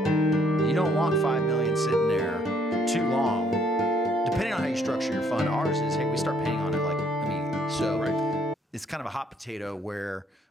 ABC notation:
X:1
M:4/4
L:1/8
Q:1/4=112
K:Dmix
V:1 name="Steel-string acoustic guitar"
[_E,_B] D G D G B G B | [_B,A] D =F D F A F A | [C,c] C E C D, A E A | D, D A E D E A E |]